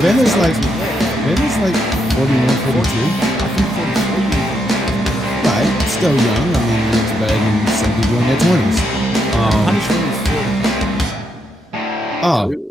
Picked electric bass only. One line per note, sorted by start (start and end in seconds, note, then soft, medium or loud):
0.05 0.22 D1 medium
0.24 0.41 D1 loud
0.43 0.60 D1 medium
0.62 0.95 C2 loud
0.99 1.16 D1 loud
1.17 1.34 D1 medium
1.36 1.53 C2 medium
1.53 1.70 D1 medium
1.71 1.89 D1 medium
1.92 2.08 D1 medium
2.10 2.26 D1 loud
2.26 2.44 D1 medium
2.46 2.63 D1 loud
2.63 2.81 D1 medium
2.84 3.00 C2 loud
3.00 3.18 C2 medium
3.19 3.36 C2 loud
3.39 3.56 C2 medium
3.58 3.91 A1 loud
3.93 4.10 C2 loud
4.11 4.29 C2 loud
4.32 4.48 A1 medium
4.48 4.66 C2 medium
4.67 4.85 C2 medium
4.88 5.04 C2 medium
5.06 5.22 C2 loud
5.23 5.40 C2 medium
5.42 5.59 C2 medium
5.60 5.77 C2 medium
5.80 5.97 D1 medium
5.97 6.15 D1 medium
6.15 6.33 D1 medium
6.36 6.53 D1 medium
6.54 6.88 C2 loud
6.89 7.07 D1 medium
7.09 7.26 D1 loud
7.29 7.44 C2 medium
7.45 7.62 D1 medium
7.63 7.81 D1 loud
7.84 8.01 D1 medium
8.02 8.18 D1 loud
8.18 8.36 D1 medium
8.37 8.55 D1 medium
8.56 8.74 D1 loud
8.77 8.92 C2 medium
8.93 9.11 C2 medium
9.12 9.30 C2 medium
9.32 9.49 C2 medium
9.51 9.85 A1 loud
9.86 10.03 C2 medium
10.04 10.22 C2 loud
10.26 10.40 A1 loud
10.41 10.59 C2 medium
10.60 10.78 C2 loud
10.81 10.98 C2 medium